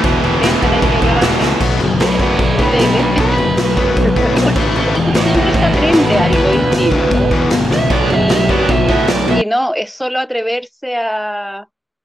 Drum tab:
CC |xxxxxxx-|xxxxxxxx|xxxxxxxx|xxxxxxxx|
SD |--o---oo|--o---o-|--o---o-|--o---o-|
BD |o--ooo--|o--ooo--|o--ooo-o|---ooo--|

CC |xxxxxxx-|xxxxxxxx|
SD |--o---oo|--o---o-|
BD |o--ooo--|o--ooo--|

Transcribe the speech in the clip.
ustedes están ahí pegados en, en mi tele, y porque de verdad que siempre se aprende algo distinto, y, y no, es solo atreverse a,